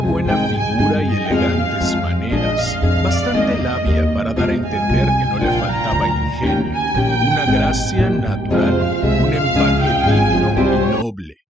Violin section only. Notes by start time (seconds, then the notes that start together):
0.28 G5
0.57 G#5
0.79 G#5
1.09 D#5
1.25 G5
1.31 F5
1.59 F5
2.33 D#5
2.59 F5
2.83 F5
3.12 D5
3.35 D#5
3.64 D#5
4.37 F5
4.66 G#5
5.43 G5
5.55 F5
5.72 A#5
6.45 G5
6.73 G#5
6.98 G5
8.51 C5
8.80 F5
9.03 E5
9.31 F5
9.82 G5
10.05 G#5
10.56 C5
10.85 C#5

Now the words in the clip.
buena figura y elegantes maneras, bastante labia para dar a entender que no le faltaba ingenio, una gracia natural, un empaque digno y noble,